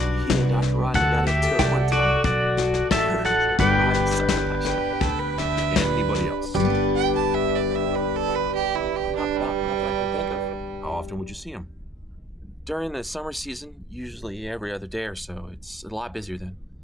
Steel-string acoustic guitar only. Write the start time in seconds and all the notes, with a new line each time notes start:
Already playing: D3 B4
0.00 D4
0.30 G3
0.95 D3 F#4
1.27 G4
1.43 A4
1.93 A4
2.24 A2
2.58 F#4
2.91 F#3
3.59 G2 G3 B3 D4 B4
3.94 B4
4.29 G3 D4
4.66 B4
5.01 D3
5.40 D4
5.76 G3
6.55 G2
6.60 G3
6.65 B3
6.70 D4
6.75 B4